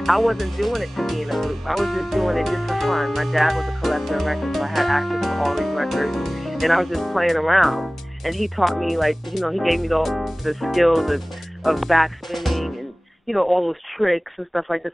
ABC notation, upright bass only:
X:1
M:4/4
L:1/8
Q:"Swing" 1/4=174
K:Ebmix
V:1 name="Upright bass" clef=bass
(3E,, D,, B,,, D,,2 C,,2 B,,,2 | F,,,2 G,,,2 A,,,2 =A,,,2 | B,,,2 _C,,2 =C,,2 =D,,2 | E,,2 A,,2 G,,2 F,,2 |
E,,2 D,,2 C,,2 =E,,2 | F,,4 C,,4 | F,,4 B,,,4 | F,,,4 C,,3 _G,, |
F,,4 B,,,2 =D,,2 | E,, z6 z |]